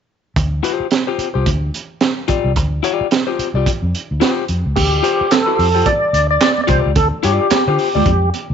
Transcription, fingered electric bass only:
0.36 D2
0.80 muted fingered electric bass stroke
1.18 muted fingered electric bass stroke
1.35 C2
1.46 D2
2.29 muted fingered electric bass stroke
2.44 C2
2.57 D2
3.01 muted fingered electric bass stroke
3.39 muted fingered electric bass stroke
3.54 C2
3.66 muted fingered electric bass stroke
3.82 F2
4.11 D2
4.49 F2
4.66 C#2
4.76 D2
5.21 muted fingered electric bass stroke
5.59 F2
6.13 D2
6.69 C2
6.86 C#2
6.96 D2
7.24 G2
7.52 muted fingered electric bass stroke
7.67 D3
7.95 D2
8.06 F2
8.50 D2

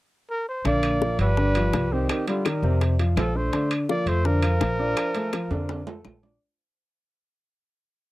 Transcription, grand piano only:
0.65 D3 D4
1.02 F3 F4
1.37 D3 D4
1.56 F3 F4
1.92 C4 C5
2.27 G3 G4
2.46 D#3 D#4
2.63 C3 C4
2.99 F3 F4
3.35 D4 D5
3.53 D3 D4
3.89 F3 F4
4.24 D3 D4
4.43 F3 F4
4.79 D4 D5
5.15 A3 A4
5.33 F3 F4
5.51 D3 D4
5.87 A3 A4
6.23 D4 D5

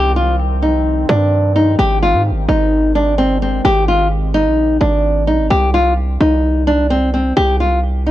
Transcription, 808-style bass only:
Already playing: C2
1.09 G2
1.79 G#1
2.14 G#2
2.31 G#1
2.49 G#1
3.65 G#1
4.46 A#1
4.81 G#1
5.28 A#1
5.39 G#1
5.51 C2
6.21 C2
7.37 C2

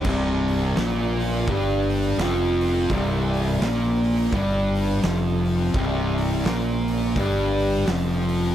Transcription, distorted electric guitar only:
0.05 C2 C3
0.77 A#2 A#3
1.49 G2 G3
2.20 F2 F3
2.91 C2 C3
3.62 A#2 A#3
4.34 G2 G3
5.04 F2 F3
5.75 C2 C3
6.46 A#2 A#3
7.17 G2 G3
7.88 F2 F3

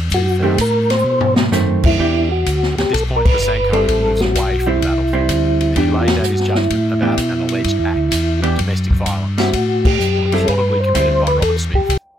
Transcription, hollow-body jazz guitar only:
0.42 D#3 A3 C4
1.52 D#3 A3 C4
1.99 E3 B3 D4 G4
3.72 G3 C4 E4
4.67 G3 C4 E4
5.13 G3 C4 E4
5.76 E3 B3 D4 G4
7.02 E3 B3 D4 G4
8.42 E3 B3 D4 G4
9.38 G3 C4 E4
10.32 G3 C4 E4
10.95 G3 C4 E4

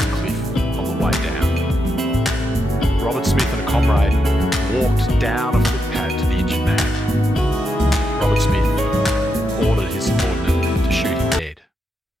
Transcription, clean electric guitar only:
Already playing: D#4 E4 G#4 C#5
0.56 C4 E4 G4 B4
1.41 C4 E4 G4 B4
1.98 C4 E4 G4 C5
2.82 C#4 E4 G#4 A4
3.68 C#4 E4 G#4 A4
4.24 C#4 E4 G#4 A4
5.09 B3 D#4 F#4 A#4
5.94 B3 D#4 F#4 A#4
6.50 B3 D#4 F#4 B4
7.35 D#4 E4 G#4 B4
8.21 D#4 E4 G#4 B4
8.77 D#4 E4 G#4 C#5
9.62 C4 E4 G4 B4
10.47 C4 E4 G4 B4
11.04 C4 E4 G4 C5

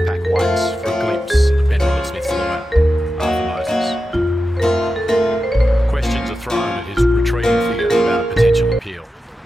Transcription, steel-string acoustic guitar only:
0.39 F3 A3 C4 F4
0.86 F3 A3 C4 F4
1.80 F3 G#3 C#4 F4
2.28 F3 G#3 C#4 F4
3.20 F#3 A#3 D#4 F#4
3.68 F#3 A#3 D#4 F#4
4.62 A3 C4 D#4 F4
5.08 A3 C4 D#4 F4
6.02 F3 A#3 C#4 F4
6.50 F3 A#3 C#4 F4
7.44 F3 A#3 C#4 F4
7.90 F3 A#3 C#4 F4

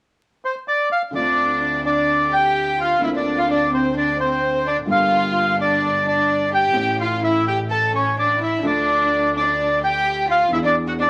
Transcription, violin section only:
1.14 D4
1.85 D4
2.32 G4
2.80 F4
3.03 E4
3.15 D4
3.38 F4
3.49 D4
3.72 C4
3.96 D4
4.19 C4
4.66 D4
4.90 F4
5.61 D4
6.06 D4
6.54 G4
7.01 F4
7.24 E4
7.47 G4
7.70 A4
7.94 C#4
8.18 D4
8.40 E4
8.64 D4
9.36 D4
9.84 G4
10.30 F4
10.53 E4
10.64 D4
10.87 F#4
11.00 D4

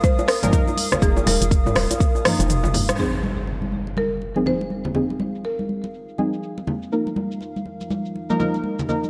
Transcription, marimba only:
0.04 C5
0.28 A#4
1.03 G#4
1.27 A#4
3.00 G#4
3.98 A#4
4.47 C5
5.45 A#4

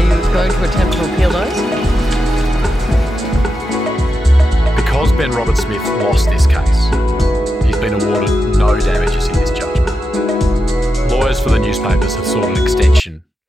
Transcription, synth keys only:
Already playing: G#3 D#4 E4 F#4 B4
0.74 G#3 D#4 E4
0.78 F#4 B4
1.56 G#3 D#4 E4 F#4 B4
2.88 A3 C#4 E4 F#4
2.94 B4
3.69 A3 C#4 E4
3.73 F#4 B4
5.02 A3 C#4 E4
5.07 F#4 B4
5.84 A3 C#4 E4 F#4 B4
6.92 A3 C#4 E4 F#4 B4
7.17 G#3 D#4 E4 F#4
7.23 B4
7.97 G#3 D#4 E4
8.02 F#4 B4
9.31 G#3 D#4 E4 F#4
9.37 B4
10.13 G#3 D#4 E4 F#4 B4
11.46 A3 C#4 E4
11.50 F#4 B4
12.26 A3 C#4 E4
12.30 F#4 B4

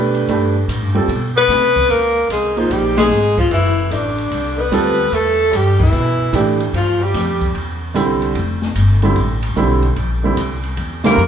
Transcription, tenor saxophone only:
1.36 B3
1.90 A#3
2.30 G#3
2.57 F3
2.70 G3
2.97 G#3
3.38 F3
3.51 E3
3.91 D3
4.58 B3
5.13 A3
5.53 G3
5.79 E3
6.75 F3
7.01 G3
11.05 A#3

